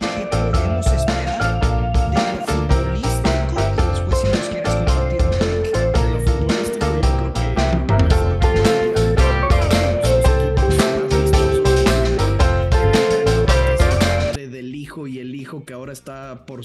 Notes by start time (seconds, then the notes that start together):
0.00 C4 D4 F4 A4 D5 F5, snare, closed hi-hat
0.17 muted fingered electric bass stroke
0.31 A1 C4 D4 F4 A4, closed hi-hat
0.53 F2 C4 D4 F4 A4 E5, kick, closed hi-hat
0.86 C2 C4 D4 F4 A4, kick, closed hi-hat
1.07 C4 D4 F4 A4 D5 F5, snare, closed hi-hat
1.26 snare
1.40 A1 C4 D4 F4 A4 D5 F5, closed hi-hat
1.61 A#1 A#3 D4 F4 A4, kick, closed hi-hat
1.94 A#3 D4 F4 A4, kick, closed hi-hat
2.06 D2
2.15 A#3 D4 F4 G4 A4 D5 F5, snare, closed hi-hat
2.34 muted fingered electric bass stroke
2.47 D2 A#3 D4 F4 A4, closed hi-hat
2.69 C2 C4 E4 G4 A#4, kick, closed hi-hat
3.03 A#1 C4 E4 G4 A#4, closed hi-hat
3.24 C2 C4 E4 G4 A#4 E5, snare, closed hi-hat
3.56 G1 C4 E4 G4 A#4 E5, closed hi-hat
3.78 F1 C4 D4 F4 A4, kick, closed hi-hat
4.10 C4 D4 F4 A4 C5, kick, closed hi-hat
4.23 G1, snare
4.32 C4 D4 F4 A4 D5, snare, closed hi-hat
4.51 muted fingered electric bass stroke
4.64 A1 C4 D4 F4 A4 D5, closed hi-hat
4.86 C2 C4 D4 F4 A4 C5, kick, closed hi-hat
5.19 F1 C4 D4 F4 A4, kick, closed hi-hat
5.31 snare
5.40 C4 D4 F4 A4 D5, snare, closed hi-hat
5.73 A1 C4 D4 F4 A4 C5 D5, closed hi-hat
5.94 A#1 A#3 D4 F4 A4, kick, closed hi-hat
5.98 A#4
6.27 A#3 D4 F4 A4, kick, closed hi-hat
6.39 D2
6.49 A#3 D4 F4 A4 D5, snare, closed hi-hat
6.66 muted fingered electric bass stroke
6.81 D2 A#3 D4 F4 A4, closed hi-hat
7.03 C2 A#3 C4 E4 G4, kick, closed hi-hat
7.34 A#1 A#3 C4 E4 G4 F5, closed hi-hat
7.56 C2 A#3 C4 E4 G4 A#4 E5 G5, snare
7.73 high tom
7.89 G1 A#3 C4 E4 G4 A#4 E5 A#5, mid tom
7.99 floor tom
8.10 F1 A3 C4 F4 A4, kick, closed hi-hat, tambourine
8.40 F3 A3 C4 F4 G4 A4, kick, closed hi-hat, tambourine
8.54 G1, snare
8.64 A3 C4 F4 A4 C5 F5, snare, clap, closed hi-hat, tambourine
8.81 muted fingered electric bass stroke
8.95 A1 A3 C4 F4 A4, closed hi-hat, tambourine
9.16 C2 G3 A3 C4 F4 G4 A4, kick, closed hi-hat, tambourine
9.21 C5
9.43 C#5
9.49 F1 F3 A3 C4 F4 A4 D5, kick, closed hi-hat, tambourine
9.62 closed hi-hat
9.70 A3 C4 F4 A4 C5 F5, snare, clap, closed hi-hat, tambourine
10.02 A#1 A3 C4 F4 A4 C5, closed hi-hat, tambourine
10.24 C2 C4 E4 G4 C5, kick, closed hi-hat, tambourine
10.28 A4
10.57 C4 E4 G4 C5, kick, closed hi-hat
10.63 G4
10.68 D2, snare
10.78 C4 E4 G4 A4 C5 E5, snare, clap, closed hi-hat, tambourine
10.95 muted fingered electric bass stroke
11.11 D2 C4 E4 G4 A#4, closed hi-hat, tambourine
11.33 C4 E4 G4 A4, kick, closed hi-hat, tambourine
11.64 C2 C4 E4 G4 C5, closed hi-hat, tambourine
11.76 closed hi-hat
11.85 A#1 C4 E4 G4 C5 E5, snare, clap, closed hi-hat, tambourine
12.04 snare
12.18 G1 C4 E4 G4 A#4, closed hi-hat, tambourine
12.39 F1 C4 F4 A4 C5, kick, closed hi-hat
12.71 F3 C4 F4 A4 C5, kick, closed hi-hat, tambourine
12.83 G1
12.93 C4 F4 A4 C5 F5, snare, clap, closed hi-hat, tambourine
13.10 muted fingered electric bass stroke, closed hi-hat
13.26 A1 C4 F4 A4 C5, closed hi-hat, tambourine
13.47 C2 G3 C4 F4 G4 A4 C5, kick, closed hi-hat, tambourine
13.79 F1 F3 C4 F4 A4 C5 D5, kick, closed hi-hat, tambourine
13.91 closed hi-hat
14.01 C4 F4 A4 C5 F5, snare, clap, closed hi-hat, tambourine
14.19 snare